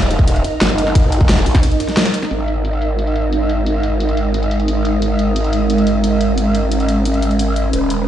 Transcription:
0.00 0.43 D#1 loud
0.00 2.27 D#4 medium
0.00 2.27 A#4 medium
0.00 2.27 D#5 medium
0.00 closed hi-hat soft
0.00 ride soft
0.11 closed hi-hat medium
0.11 ride medium
0.19 kick loud
0.28 closed hi-hat medium
0.28 ride medium
0.36 closed hi-hat soft
0.44 closed hi-hat medium
0.44 ride medium
0.61 1.20 G1 medium
0.61 snare loud
0.61 closed hi-hat medium
0.61 ride medium
0.70 snare soft
0.70 ride soft
0.78 closed hi-hat medium
0.78 ride medium
0.87 snare soft
0.95 kick loud
0.95 closed hi-hat loud
0.95 ride medium
1.12 closed hi-hat medium
1.12 ride medium
1.20 1.45 F#1 medium
1.20 kick loud
1.29 snare loud
1.29 closed hi-hat loud
1.29 ride medium
1.38 snare medium
1.38 closed hi-hat soft
1.46 1.62 A#1 loud
1.46 closed hi-hat medium
1.46 open hi-hat medium
1.55 kick loud
1.55 snare medium
1.55 ride soft
1.63 closed hi-hat medium
1.63 ride medium
1.72 closed hi-hat soft
1.80 snare soft
1.80 closed hi-hat medium
1.80 ride medium
1.89 snare soft
1.89 closed hi-hat soft
1.89 ride soft
1.97 snare loud
1.97 closed hi-hat loud
1.97 ride medium
2.05 snare loud
2.05 ride medium
2.14 closed hi-hat medium
2.14 ride medium
2.22 snare soft
2.31 7.72 G#1 medium
2.31 7.69 G#3 medium
2.31 4.99 D#4 medium
2.31 7.69 A#4 medium
2.31 closed hi-hat loud
2.48 closed hi-hat medium
2.65 closed hi-hat medium
2.73 closed hi-hat soft
2.82 closed hi-hat medium
2.99 closed hi-hat medium
3.07 closed hi-hat soft
3.16 closed hi-hat medium
3.33 closed hi-hat medium
3.49 closed hi-hat medium
3.66 closed hi-hat medium
3.83 closed hi-hat medium
4.00 closed hi-hat medium
4.09 closed hi-hat soft
4.17 closed hi-hat medium
4.34 closed hi-hat medium
4.43 closed hi-hat soft
4.51 closed hi-hat medium
4.60 closed hi-hat soft
4.68 closed hi-hat medium
4.85 closed hi-hat medium
5.02 7.71 C#4 medium
5.02 closed hi-hat medium
5.19 closed hi-hat medium
5.36 closed hi-hat medium
5.44 closed hi-hat soft
5.53 closed hi-hat medium
5.70 closed hi-hat medium
5.78 closed hi-hat soft
5.87 closed hi-hat medium
6.04 closed hi-hat medium
6.21 closed hi-hat medium
6.38 closed hi-hat medium
6.55 closed hi-hat medium
6.72 closed hi-hat medium
6.80 closed hi-hat soft
6.89 closed hi-hat medium
7.05 closed hi-hat medium
7.14 closed hi-hat soft
7.22 closed hi-hat medium
7.31 closed hi-hat soft
7.39 closed hi-hat medium
7.56 closed hi-hat medium
7.73 8.08 D#1 medium
7.73 closed hi-hat medium
7.90 closed hi-hat medium

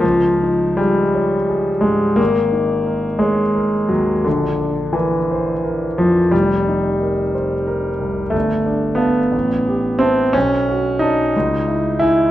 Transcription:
0.00 2.15 C#2 soft
0.00 0.78 F3 medium
0.42 1.01 D#4 soft
0.77 1.83 G3 medium
0.77 1.35 G#4 soft
1.14 1.70 C#5 soft
1.49 2.05 G#4 soft
1.81 2.19 G#2 soft
1.81 2.18 G#3 medium
2.16 4.21 G#1 soft
2.16 3.19 A#3 medium
2.52 3.06 D#4 soft
2.86 3.41 A#4 soft
3.19 3.89 G#3 medium
3.19 3.76 C#5 soft
3.55 4.12 A#4 soft
3.89 4.26 D#2 soft
3.89 4.25 F#3 medium
4.24 6.29 A#1 soft
4.24 4.95 D3 medium
4.61 5.17 D4 soft
4.93 5.97 E3 medium
4.93 5.51 A#4 soft
5.31 5.86 C5 soft
5.64 6.19 A#4 soft
5.98 6.33 F2 soft
5.98 6.33 F3 medium
6.31 8.31 F1 soft
6.31 7.34 G3 medium
6.68 7.22 D#4 soft
7.02 7.54 A#4 soft
7.34 7.88 C5 soft
7.67 8.21 A#4 soft
8.00 8.34 C2 soft
8.30 9.30 G1 soft
8.30 8.98 A3 medium
8.66 9.20 D4 soft
8.95 10.00 B3 medium
8.95 9.29 F5 soft
8.95 9.29 A5 soft
9.32 10.31 A1 soft
9.67 10.22 G4 soft
9.99 10.34 C4 medium
9.99 10.31 E5 soft
9.99 10.32 A5 soft
10.33 11.32 B1 soft
10.33 11.00 C#4 medium
10.69 11.22 F#4 soft
10.99 12.01 D#4 medium
10.99 11.32 D5 soft
10.99 11.32 A5 soft
11.36 12.31 C#2 soft
11.68 11.98 E4 soft
11.99 12.31 E4 medium
11.99 12.31 D#5 soft
11.99 12.31 G#5 soft

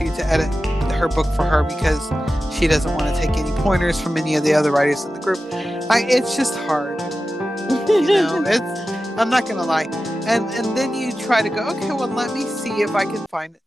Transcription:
0.00 0.64 A3 medium
0.00 1.14 C4 medium
0.00 4.19 E5 medium
0.05 1.39 F3 medium
0.05 shaker medium
0.22 0.57 G1 medium
0.22 cajon slap medium
0.22 shaker soft
0.34 1.87 G3 loud
0.34 kick medium
0.34 low conga medium
0.52 cajon slap medium
0.52 shaker medium
0.64 1.01 G1 medium
0.64 0.87 A3 medium
0.64 finger snap medium
0.64 shaker medium
0.81 1.88 A#3 medium
0.81 cajon slap medium
0.81 low conga medium
0.81 shaker soft
1.10 1.54 G1 medium
1.10 shaker medium
1.24 cajon slap medium
1.24 shaker soft
1.40 1.51 F3 loud
1.40 shaker soft
1.52 1.63 D2 medium
1.52 1.87 F3 medium
1.70 shaker medium
1.82 1.92 F1 loud
1.82 3.28 A3 loud
1.82 kick loud
1.82 shaker medium
1.99 shaker soft
2.11 3.58 C4 medium
2.11 low conga medium
2.28 2.45 F1 loud
2.28 3.74 D4 medium
2.28 cajon bass medium
2.28 kick loud
2.28 cajon slap medium
2.28 shaker medium
2.41 shaker medium
2.57 2.92 F1 medium
2.57 cajon slap medium
2.57 shaker soft
2.70 kick medium
2.70 low conga medium
2.86 2.98 F3 medium
2.86 shaker medium
2.99 3.36 F1 medium
2.99 4.15 F3 medium
2.99 finger snap medium
2.99 shaker medium
3.16 cajon slap medium
3.16 shaker soft
3.28 4.82 A3 loud
3.28 kick loud
3.46 3.80 F1 medium
3.46 shaker medium
3.58 5.38 C4 medium
3.58 low conga medium
3.58 shaker medium
3.74 4.92 D4 medium
3.74 cajon bass medium
3.74 kick medium
3.74 shaker soft
3.87 3.98 D1 medium
4.05 shaker medium
4.17 5.50 F3 medium
4.17 13.26 G3 medium
4.17 8.84 D4 medium
4.17 8.84 F4 medium
4.17 8.84 A#4 medium
4.17 13.26 C5 medium
4.17 open hi-hat medium
4.17 shaker soft
4.34 open hi-hat soft
4.34 shaker soft
4.46 5.93 G3 medium
4.63 shaker medium
4.76 6.23 A#3 medium
4.76 open hi-hat medium
4.76 shaker soft
4.92 6.39 D4 medium
4.92 open hi-hat soft
4.92 shaker soft
5.22 open hi-hat soft
5.22 shaker medium
5.34 open hi-hat medium
5.34 shaker soft
5.51 5.63 F3 medium
5.51 open hi-hat soft
5.51 shaker soft
5.64 6.97 F3 medium
5.81 shaker medium
5.93 7.39 G3 medium
5.93 open hi-hat medium
5.93 shaker soft
6.10 open hi-hat soft
6.10 shaker soft
6.23 7.69 A#3 medium
6.40 7.86 D4 medium
6.40 shaker medium
6.52 open hi-hat medium
6.52 shaker medium
6.69 open hi-hat soft
6.69 shaker soft
6.98 7.09 F3 medium
6.98 shaker medium
7.11 8.44 F3 medium
7.11 open hi-hat medium
7.11 shaker soft
7.28 open hi-hat soft
7.28 shaker soft
7.40 8.86 G3 medium
7.57 open hi-hat soft
7.57 shaker medium
7.70 9.23 A#3 medium
7.70 open hi-hat medium
7.70 shaker medium
7.86 9.54 D4 medium
7.86 open hi-hat soft
7.86 shaker soft
8.16 shaker medium
8.28 open hi-hat medium
8.28 shaker soft
8.45 8.57 F3 medium
8.45 open hi-hat soft
8.45 shaker soft
8.58 8.93 F3 medium
8.75 shaker medium
8.87 10.34 G3 medium
8.87 13.26 C4 medium
8.87 11.21 E4 medium
8.87 13.26 A4 medium
8.87 open hi-hat medium
8.87 shaker soft
9.04 open hi-hat soft
9.04 shaker soft
9.17 10.64 A3 medium
9.34 10.81 C4 medium
9.34 shaker medium
9.46 open hi-hat medium
9.46 shaker medium
9.63 open hi-hat soft
9.63 shaker soft
9.92 10.04 E3 medium
9.92 open hi-hat soft
9.92 shaker medium
10.05 11.38 E3 medium
10.05 open hi-hat medium
10.05 shaker medium
10.22 open hi-hat soft
10.22 shaker soft
10.35 11.80 G3 medium
10.51 shaker medium
10.64 12.11 A3 medium
10.64 open hi-hat medium
10.64 shaker soft
10.81 12.27 C4 medium
10.81 open hi-hat soft
10.81 shaker soft
11.10 shaker medium
11.22 13.26 D4 medium
11.22 open hi-hat medium
11.22 shaker medium
11.39 11.51 E3 medium
11.39 open hi-hat soft
11.39 shaker soft
11.52 12.86 E3 medium
11.69 shaker medium
11.82 13.26 G3 medium
11.82 open hi-hat medium
11.82 shaker medium
11.98 open hi-hat soft
11.98 shaker soft
12.11 12.70 A3 medium
12.28 13.26 C4 medium
12.28 open hi-hat soft
12.28 shaker medium
12.40 open hi-hat medium
12.40 shaker medium
12.57 open hi-hat soft
12.57 shaker soft
12.70 13.26 A3 medium
12.87 13.26 E3 medium
12.87 shaker medium
12.99 13.26 G4 medium
12.99 open hi-hat medium
12.99 shaker medium
13.16 open hi-hat soft
13.16 shaker soft

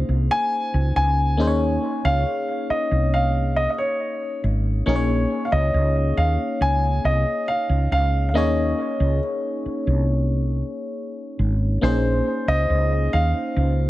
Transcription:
0.00 1.35 A#3 medium
0.00 1.35 C#4 medium
0.00 1.35 D#4 medium
0.00 1.36 G#4 medium
0.00 1.36 C5 medium
0.00 0.34 F5 medium
0.09 0.27 C2 medium
0.31 0.92 G#5 loud
0.74 0.93 C#2 medium
0.96 1.39 C#2 medium
0.96 2.08 G#5 loud
1.37 1.76 D#2 loud
1.37 4.82 A#3 medium
1.37 4.83 C#4 medium
1.37 4.83 D#4 medium
1.37 4.83 G#4 medium
1.37 1.47 C5 medium
1.47 4.87 C#5 medium
2.05 2.23 C#2 medium
2.05 2.66 F5 loud
2.70 3.15 D#5 medium
2.70 muted fretless electric bass stroke soft
2.91 3.66 C2 medium
3.14 3.58 F5 medium
3.56 3.69 D#5 medium
3.78 4.40 C#5 medium
4.44 4.81 G#1 medium
4.86 5.24 A#1 loud
4.86 8.30 A#3 medium
4.86 8.31 C#4 medium
4.86 8.31 D#4 medium
4.86 8.32 G#4 medium
4.86 4.95 A#4 medium
4.86 5.47 C#5 medium
4.96 8.35 C#5 medium
5.45 5.52 F5 medium
5.52 5.71 C#2 medium
5.52 6.19 D#5 medium
5.74 6.11 C#2 medium
6.17 6.36 D#2 medium
6.17 6.62 F5 medium
6.61 6.98 C#2 medium
6.61 7.06 G#5 loud
7.04 7.23 C2 medium
7.04 7.45 D#5 medium
7.48 7.88 F5 medium
7.69 7.88 C#2 medium
7.91 8.35 C#2 medium
7.91 8.27 F5 medium
8.29 8.35 F5 medium
8.34 8.72 D#2 loud
8.34 11.78 A#3 medium
8.34 11.79 C#4 medium
8.34 11.79 D#4 medium
8.34 11.80 G#4 medium
8.34 11.80 C#5 medium
8.34 9.18 D#5 medium
9.00 9.19 C#2 medium
9.66 muted fretless electric bass stroke soft
9.87 10.61 C2 medium
11.39 11.76 G#1 medium
11.81 12.20 A#1 loud
11.81 13.89 A#3 medium
11.81 13.89 C#4 medium
11.81 13.89 D#4 medium
11.81 13.89 G#4 medium
11.81 12.50 C5 medium
11.81 13.89 C5 medium
12.48 12.66 C#2 medium
12.48 13.15 D#5 loud
12.70 13.07 C#2 medium
13.13 13.32 D#2 medium
13.13 13.89 F5 medium
13.56 13.89 C#2 medium

